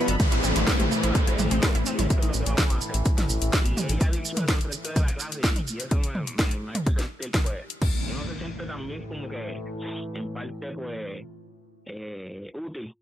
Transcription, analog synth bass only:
0, 0, Header, 1, 2, 480
1, 0, Start_track
1, 0, Key_signature, 0, "minor"
1, 0, Tempo, 476190
1, 200, Time_signature, 4, 2, 24, 8
1, 12775, End_track
2, 0, Start_track
2, 0, Title_t, "Analog synth bass"
2, 0, Program_c, 0, 38
2, 84, Note_on_c, 0, 31, 81
2, 173, Note_off_c, 0, 31, 0
2, 326, Note_on_c, 0, 33, 78
2, 414, Note_off_c, 0, 33, 0
2, 442, Note_on_c, 0, 33, 95
2, 535, Note_off_c, 0, 33, 0
2, 565, Note_on_c, 0, 33, 81
2, 653, Note_off_c, 0, 33, 0
2, 804, Note_on_c, 0, 33, 77
2, 893, Note_off_c, 0, 33, 0
2, 1044, Note_on_c, 0, 33, 82
2, 1133, Note_off_c, 0, 33, 0
2, 1284, Note_on_c, 0, 33, 78
2, 1373, Note_off_c, 0, 33, 0
2, 1399, Note_on_c, 0, 33, 95
2, 1494, Note_off_c, 0, 33, 0
2, 1525, Note_on_c, 0, 33, 83
2, 1613, Note_off_c, 0, 33, 0
2, 1765, Note_on_c, 0, 33, 77
2, 1853, Note_off_c, 0, 33, 0
2, 2006, Note_on_c, 0, 33, 81
2, 2094, Note_off_c, 0, 33, 0
2, 2245, Note_on_c, 0, 33, 76
2, 2333, Note_off_c, 0, 33, 0
2, 2363, Note_on_c, 0, 33, 96
2, 2456, Note_off_c, 0, 33, 0
2, 2484, Note_on_c, 0, 33, 76
2, 2573, Note_off_c, 0, 33, 0
2, 2724, Note_on_c, 0, 33, 76
2, 2813, Note_off_c, 0, 33, 0
2, 2965, Note_on_c, 0, 33, 80
2, 3053, Note_off_c, 0, 33, 0
2, 3204, Note_on_c, 0, 33, 78
2, 3293, Note_off_c, 0, 33, 0
2, 3320, Note_on_c, 0, 33, 97
2, 3415, Note_off_c, 0, 33, 0
2, 3443, Note_on_c, 0, 33, 83
2, 3532, Note_off_c, 0, 33, 0
2, 3684, Note_on_c, 0, 33, 77
2, 3773, Note_off_c, 0, 33, 0
2, 3924, Note_on_c, 0, 33, 77
2, 4013, Note_off_c, 0, 33, 0
2, 12775, End_track
0, 0, End_of_file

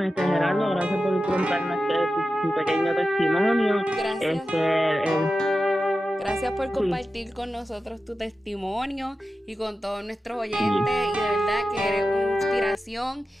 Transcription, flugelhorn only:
0, 0, Header, 1, 2, 480
1, 0, Start_track
1, 0, Tempo, 1234568
1, 1040, Time_signature, 4, 2, 24, 8
1, 1040, Tempo, 1207243
1, 3440, Tempo, 1232033
1, 5014, End_track
2, 0, Start_track
2, 0, Title_t, "Flugelhorn"
2, 0, Program_c, 0, 56
2, 65, Note_on_c, 0, 62, 65
2, 198, Note_off_c, 0, 62, 0
2, 198, Note_on_c, 0, 60, 65
2, 295, Note_on_c, 0, 72, 44
2, 301, Note_off_c, 0, 60, 0
2, 312, Note_on_c, 0, 68, 67
2, 318, Note_off_c, 0, 72, 0
2, 531, Note_off_c, 0, 68, 0
2, 534, Note_on_c, 0, 72, 45
2, 554, Note_on_c, 0, 68, 72
2, 560, Note_off_c, 0, 72, 0
2, 1034, Note_on_c, 0, 67, 81
2, 1040, Note_off_c, 0, 68, 0
2, 1654, Note_off_c, 0, 67, 0
2, 1753, Note_on_c, 0, 68, 69
2, 1978, Note_off_c, 0, 68, 0
2, 1991, Note_on_c, 0, 67, 73
2, 2699, Note_off_c, 0, 67, 0
2, 4155, Note_on_c, 0, 68, 83
2, 4382, Note_off_c, 0, 68, 0
2, 4393, Note_on_c, 0, 68, 83
2, 4621, Note_off_c, 0, 68, 0
2, 4645, Note_on_c, 0, 67, 78
2, 5014, Note_off_c, 0, 67, 0
2, 5014, End_track
0, 0, End_of_file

